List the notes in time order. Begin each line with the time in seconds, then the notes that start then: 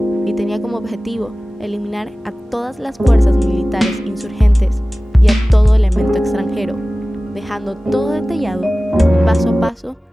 Already playing: G#3 C4 D#4 F4 A#4
3.00 G#3
3.04 C4, kick, closed hi-hat
3.09 C#4
3.13 F4
3.42 closed hi-hat
3.81 snare, closed hi-hat
4.21 closed hi-hat
4.41 kick
4.55 closed hi-hat
4.92 closed hi-hat
5.15 kick
5.28 snare, closed hi-hat
5.50 kick, closed hi-hat
5.66 kick, closed hi-hat
5.92 G#3, closed hi-hat
6.00 C4
6.05 C#4
6.09 G#4
7.85 G#3 C4
7.90 C#4 G#4
8.63 D#5
8.93 D#2 F#3
8.99 D#2 A#3 C#4 C#5, closed hi-hat
9.06 F3
9.35 closed hi-hat